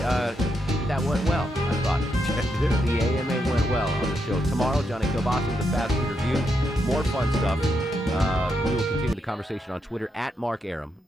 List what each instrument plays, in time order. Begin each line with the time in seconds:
Already playing: fingered electric bass G1, trumpet A#4, horn section A#4
0.10 fingered electric bass G2, kick, ride bell, high conga, shekere
0.25 muted clean electric guitar stroke, snare
0.39 fingered electric bass G1, clean electric guitar F3 A#3 D4 G4, kick, snare, ride bell, high conga, shekere
0.54 muted clean electric guitar stroke, snare, ride bell
0.67 clean electric guitar D#3 F3 A#3 D4 G4, ride bell, high conga, shekere
0.83 fingered electric bass G1, high conga
0.97 clean electric guitar F3, muted clean electric guitar stroke, snare, open hi-hat, low conga, shekere
1.13 muted clean electric guitar stroke, kick, snare, low conga
1.26 fingered electric bass F1, clean electric guitar D#3 G#3 C4 G#4, trumpet D#4, horn section D#4, kick, ride bell, shekere
1.54 fingered electric bass F1, clean electric guitar D#3 G#3 C4 G#4, horn section G#4, trumpet G#4, snare, ride bell, shekere
1.70 clean electric guitar D#3 G#3 C4 G#4, snare
1.84 fingered electric bass C2, muted clean electric guitar stroke, ride bell, shekere
2.00 clean electric guitar D3, muted clean electric guitar stroke, snare
2.13 fingered electric bass G#1, horn section C5, trumpet C5, muted clean electric guitar stroke, kick, open hi-hat, high conga, low conga, shekere
2.28 clean electric guitar D#3, muted clean electric guitar stroke, snare, ride bell
2.42 kick, ride bell, high conga, shekere
2.57 fingered electric bass C2, muted clean electric guitar stroke
2.70 clean electric guitar D#3 F3 G#3 C4 G#4, horn section A#4, trumpet A#4, kick, snare, ride bell, high conga, shekere
2.86 fingered electric bass D#2, horn section A#4, trumpet A#4, muted clean electric guitar stroke, snare, ride bell
2.99 fingered electric bass D#2, clean electric guitar D#3 G#3 C4 G#4, horn section G#4, trumpet G#4, muted clean electric guitar stroke, ride bell, high conga, shekere
3.16 snare
3.28 clean electric guitar F3, horn section G4, trumpet G4, muted clean electric guitar stroke, muted fingered electric bass stroke, snare, ride bell, low conga, shekere
3.44 fingered electric bass D#2, muted clean electric guitar stroke, snare, ride bell
3.57 fingered electric bass G1, clean electric guitar D3 F3 A#3 D4 G4, kick, ride bell, shekere
3.73 kick
3.86 clean electric guitar F3 A#3 D4 G4, snare, ride bell, shekere
4.01 fingered electric bass G1, clean electric guitar D#3 A#3 D4 G4, snare
4.15 muted clean electric guitar stroke, muted fingered electric bass stroke, ride bell, shekere
4.30 fingered electric bass G1, clean electric guitar D3, muted clean electric guitar stroke, snare, high conga
4.44 muted clean electric guitar stroke, kick, open hi-hat, high conga, low conga, shekere
4.60 clean electric guitar D#3, muted clean electric guitar stroke, snare
4.73 fingered electric bass G2, kick, ride bell, high conga, shekere
4.88 muted clean electric guitar stroke
5.02 fingered electric bass G1, clean electric guitar F3 A#3 D4 G4, kick, snare, ride bell, high conga, shekere
5.17 muted clean electric guitar stroke, snare, ride bell, low conga
5.31 clean electric guitar D#3 F3 A#3 D4 G4, trumpet F4, horn section F4, ride bell, high conga, shekere
5.47 fingered electric bass G1, snare
5.60 clean electric guitar F3, muted clean electric guitar stroke, open hi-hat, low conga, shekere
5.75 muted clean electric guitar stroke, kick, snare, high conga
5.89 fingered electric bass F1, clean electric guitar D#3 C4 D#4 G#4, horn section G#4, trumpet G#4, kick, snare, ride bell, shekere
6.17 fingered electric bass F1, clean electric guitar C4 D#4 G#4, snare, ride bell, shekere
6.33 clean electric guitar D#3 D#4 G#4, snare
6.45 fingered electric bass C2, horn section G#4, trumpet G#4, muted clean electric guitar stroke, ride bell, shekere
6.62 clean electric guitar D3, muted clean electric guitar stroke, snare
6.75 fingered electric bass G#1, muted clean electric guitar stroke, kick, open hi-hat, high conga, low conga, shekere
6.90 clean electric guitar D#3, muted clean electric guitar stroke, snare, ride bell, high conga
7.03 horn section G#4, trumpet G#4, kick, snare, ride bell, high conga, shekere
7.20 fingered electric bass C2, muted clean electric guitar stroke, snare
7.34 clean electric guitar F3 C4 D#4 G#4, kick, snare, ride bell, high conga, shekere
7.49 fingered electric bass D#2, muted clean electric guitar stroke, ride bell
7.59 fingered electric bass D#2, clean electric guitar D#3 C4, horn section A#4, trumpet A#4, snare, ride bell, shekere
7.63 clean electric guitar G#4, high conga
7.78 snare
7.91 clean electric guitar G#3, muted clean electric guitar stroke, muted fingered electric bass stroke, ride bell, low conga, shekere
8.06 fingered electric bass D#2, muted clean electric guitar stroke, snare, ride bell
8.18 fingered electric bass G1, clean electric guitar A#2 F3 A#3 D4 G4, horn section C5, trumpet C5, kick, ride bell, shekere
8.36 kick
8.49 clean electric guitar A#3 G4, horn section A#4, trumpet A#4, ride bell, shekere
8.64 fingered electric bass G1, clean electric guitar D#3 A#3 D4 G4, snare
8.78 muted fingered electric bass stroke, muted clean electric guitar stroke, ride bell, shekere
8.93 fingered electric bass G1, clean electric guitar D3, muted clean electric guitar stroke
9.07 horn section D5, trumpet D5, muted clean electric guitar stroke, kick, open hi-hat, high conga, low conga, shekere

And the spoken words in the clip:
Uh, that went well. I thought. Yeah, it did. The AMA went well on the show. Tomorrow, Johnny Kilbasa with a fast food review. More fun stuff. Uh, we will continue the conversation on Twitter at Mark Arum.